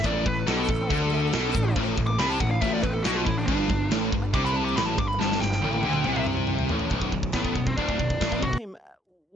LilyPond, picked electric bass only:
\new Staff \with { instrumentName = "Picked electric bass" } { \clef bass \time 4/4 \key b \phrygian \tempo 4 = 140 a,,8 a,,8 b,,8 a,,8 d,4 b,,8 a,,8 | a,,8 a,,8 c,8 a,,8 a,,8 a,,8 b,,8 a,,8 | g,,8 g,,8 a,,8 g,,8 c,4 a,,8 g,,8 | g,,8 g,,8 a,,8 d,8 c,4. a,,8 |
b,,,8 b,,,8 a,,8 b,,,8 d,,8 b,,,8 a,,8 b,,,8 | }